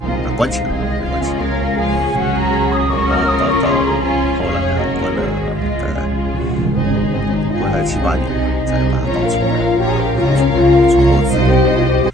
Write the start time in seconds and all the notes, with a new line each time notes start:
Already playing: C2 D#3 D#4 F4
0.08 G#3 C4 D#5 F5
0.27 C2 C4 D#4 C5 F#5
0.45 G#3 C4 D#5 F5
0.64 C2 C4 D#4 G#4 C5
0.83 G#3 C4 D#5
1.02 C#2 F3 G#3 C#4 F4 F5
1.21 C#4 G#4 C#5 D#5
1.39 C#2 F3 G#3 C#4 F4 A#4 C#5 F5
1.58 C#4 G#4 C#5 F5
1.77 C#2 F3 G#3 C#4 F4 G#4 F5 G#5
1.96 C#4 G#4 C#5
2.15 C#2 C#3 F#3 C#4 F#4 C#5 F#5
2.36 A#5
2.72 D#6
2.89 F#3 C#4 F#4 A#4 C#5 C#6
3.10 F6
3.27 F3 C#4 F4 C#5 D#6
3.47 C#6
3.65 G#4 C6
3.84 A#5
4.02 F3 C#4 F4 C#5 G#5
4.40 F1 G#3 C#4 G#4 C#5 F5
4.60 C#5
4.78 F#1 A#3 C#4 F#4 A#4 D#5
4.97 C#5
5.16 G#1 G#3 F#4 G#4 C5
5.36 D#5
5.55 C#2 C#3 G#3 F4 G#4 D#5
5.64 C#3
5.72 C#3
5.80 C#3
5.87 C#3
5.95 C#3 G#3 F4 G#4 C#5
6.03 C#3
6.11 C#3
6.16 C#3 F4
6.26 C#3
6.34 C#3 F#4
6.42 C#3
6.50 C#3
6.55 C#3 F4
6.66 C#3
6.75 G#1 G#2 C4 D#4 G#4 C5 D#5
6.85 C#4 C#5
6.93 D#4 G#4 C5 D#5
7.13 G#1 G#2 C4 D#4 G#4 C5 D#5
7.23 C#4 C#5
7.32 D#4 G#4 C5 D#5
7.51 G#1 G#2 D#4 F4 G#4 D#5 F5
7.61 G4 G5
7.70 D#4 F4 G#4 C5 F5
7.89 C2 C3 D#4 G#4 D#5
7.99 C#4 C#5
8.08 C4 D#4 G#4 C5
8.27 C2 C3 D#4 G#4 D#5
8.46 D#4 G#4 C5
8.66 C2 C3 D#4 G#4 D#5
8.84 D#4 G#4 C5
9.03 A#1 A#2 C#4 F4 C#5 A#5
9.13 D#4 D#5
9.22 F4 A#4 F5
9.41 A#1 A#2 C#4 F4 C#5 A#5
9.51 D#4 D#5
9.60 F4 A#4 F5
9.79 A#1 A#2 F4 G4 C#5 G5 A#5
9.89 G#4 G#5
9.97 G4 A#4 F5 G5
10.17 C#2 C#3 F4 C#5 F5 A#5
10.27 D#4 D#5
10.36 C#4 A#4 C#5 F5
10.55 C#2 C#3 F4 C#5 F5 A#5
10.74 A#4 F5
10.92 C#2 C#3 F4 C#5 A#5
11.11 A#4 F5
11.30 C2 C3 D#4 C5 D#5
11.39 F4 F5
11.48 G4 C5 D#5 G5
11.66 C2 C3 D#4 C5 D#5
11.76 F4 F5
11.85 G4 C5 D#5 G5
12.04 C2 C3 G#4 C5 D#5 G#5